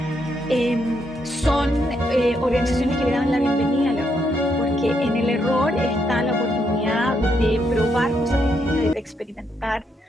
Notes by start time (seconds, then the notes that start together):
Already playing: D#3 F#3 A#3 D#4 A#4 D#5
1.43 D#2 F3 A#3 C#4 F4 C#5 F5, taiko
1.61 D#2 C#5 F5
1.79 D#2 A#4 C#5
1.97 D#2 C#5 F5
2.16 D#2 C#5 F5
2.35 D#2 A#4 C#5
2.50 D#2 B3 C#5 F5, taiko
2.70 D#2 C#5 F5
2.87 D#2 C#4 C#5 F5
3.06 D#2 C#5 F5
3.24 D#2 A#4 C#5
3.42 D#2 C#5 F5
3.60 D#2 C#5 F5
3.78 D#2 A#4 C#5
3.96 D#2 D#4 C#5 F5
4.14 D#2 C#5 F5
4.31 D#2 C#4 C#5 F5
4.50 D#2 C#5 F5
4.68 D#2 G#4 C#5
4.86 D#2 C#5 F5
5.04 D#2 G#3 C#5 F5
5.21 D#2 G#4 C#5
5.40 D#2 C#5 F5
5.58 D#2 C#5 F5
5.76 D#2 C#5 F5
5.94 D#2 C#5 F5
6.12 D#2 G#4 C#5
6.30 D#2 C#5 F5
6.48 D#2 C#5 F5
6.67 D#2 G#4 C#5
6.85 D#2 C#5 F5
7.02 D#2 C#5 F5
7.21 D#2 F#3 A#3 A#4 D#5 F#5, taiko
7.39 D#2 A#4 F#5
7.57 D#2 F#4 D#5
7.75 D#2 A#4 F#5
7.93 D#2 A#4 F#5
8.11 D#2 F#4 D#5
8.28 D#2 C#4 A#4 F#5, taiko
8.47 D#2 A#4 F#5
8.65 D#2 D#4 A#4 F#5
8.84 D#2 A#4 F#5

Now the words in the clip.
Em, son eh, organizaciones que le dan la bienvenida al error porque en el error está la oportunidad de probar cosas distintas y de experimentar.